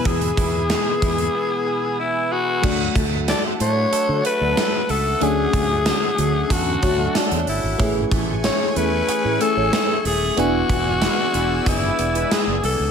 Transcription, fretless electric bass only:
X:1
M:4/4
L:1/16
Q:1/4=93
K:Dlyd
V:1 name="Fretless electric bass" clef=bass
E,,2 E,,3 z E,,2 z8 | D,,2 D,,3 z A,,2 z D, z D,, z2 C,,2 | D,,2 D,,3 z D,,2 E,,2 D,,2 z E,, =G,,, ^G,,, | A,,,2 A,,,3 z E,,2 z A,, z A,,, z2 ^D,,,2 |
E,,,2 E,,,3 z E,,,2 F,,,2 E,,,2 z F,,, =C,, ^C,, |]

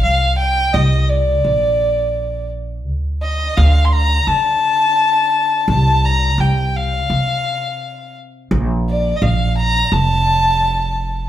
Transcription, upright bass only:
X:1
M:4/4
L:1/8
Q:1/4=85
K:Fmix
V:1 name="Upright bass" clef=bass
C,,2 C,,2 B,,,4 | D,,2 D,,2 D,4 | C,,2 C,,2 C,4 | B,,,2 B,,,2 F,,,4 |]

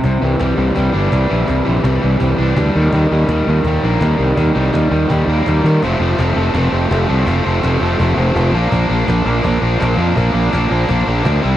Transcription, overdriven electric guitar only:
X:1
M:4/4
L:1/8
Q:1/4=166
K:F
V:1 name="Overdriven electric guitar" clef=bass
C, E, G, E, G, D G, E, | C, E, G, E, G, D G, _E, | _E, G, G, E, G, B, G, E, | _E, G, G, E, G, B, G, E, |
[F,,C,F,A,C] [F,,C,F,A,C] [F,,C,F,A,C] [F,,C,F,A,C] [F,,C,F,A,C] [F,,C,F,A,C] [F,,C,F,A,C] [F,,C,F,A,C] | [F,,C,F,A,C] [F,,C,F,A,C] [F,,C,F,A,C] [F,,C,F,A,C] [F,,C,F,A,C] [F,,C,F,A,C] [F,,C,F,A,C] [B,,F,B,D] | [B,,F,B,D] [B,,F,B,D] [B,,F,B,D] [B,,F,B,D] [B,,F,B,D] [B,,F,B,D] [B,,F,B,D] [B,,F,B,D] | [B,,F,B,D] [B,,F,B,D] [B,,F,B,D] [B,,F,B,D] [B,,F,B,D] [B,,F,B,D] [B,,F,B,D] [C,G,CE] |]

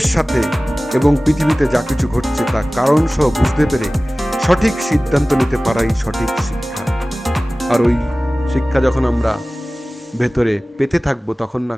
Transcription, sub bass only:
X:1
M:4/4
L:1/16
Q:"Swing 16ths" 1/4=123
K:Cm
V:1 name="Sub bass" clef=bass
C,, z C,, z2 B,,, z4 G,,, z4 B,,, | B,,, z B,,, z2 A,,, z4 F,,, z4 E,,, | E,,, z E,,, z2 C,, z4 B,,, z4 G,,, | A,,, z A,,, z2 F,,, z4 z E,, z4 |
C,,12 z4 | z16 |]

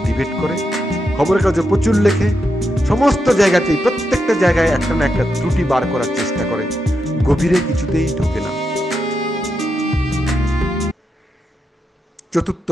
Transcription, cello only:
X:1
M:4/4
L:1/8
Q:"Swing 16ths" 1/4=88
K:Cm
V:1 name="Cello"
E6 z2 | D2 G2 F2 E2 | D6 z2 | E2 A2 G2 F2 |]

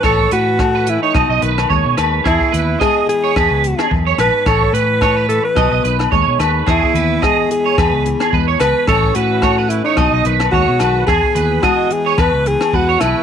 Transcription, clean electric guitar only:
X:1
M:4/4
L:1/16
Q:"Swing 16ths" 1/4=109
K:E
V:1 name="Clean electric guitar"
c2 B2 z B2 c d d B2 c2 B2 | G2 B2 d2 z c B2 z G z c B2 | c2 B2 c B2 z d d B2 c2 B2 | G2 B2 d2 z c B2 z G B c B2 |
c2 B2 c B2 c d d B2 c2 B2 | G2 B2 d2 z c B2 z2 B c B2 |]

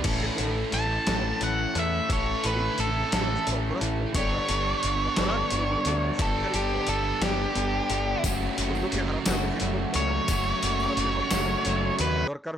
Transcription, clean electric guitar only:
X:1
M:6/8
L:1/8
Q:3/8=59
K:Amix
V:1 name="Clean electric guitar"
[E,A,CA] [E,A,CA] z [E,A,CA] [E,A,CA] [E,A,CA] | [E,A,CA] [E,A,CA] z [E,A,CA] [E,A,CA] [E,A,CA] | [G,B,DA] [G,B,DA] z [G,B,DA] [G,B,DA] [G,B,DA] | [G,B,DA] [G,B,DA] z [G,B,DA] [G,B,DA] [G,B,DA] |
[F,A,CF] [F,A,CF] z [F,A,CF] [F,A,CF] [F,A,CF] | [F,A,CF] [F,A,CF] z [F,A,CF] [F,A,CF] [F,A,CF] |]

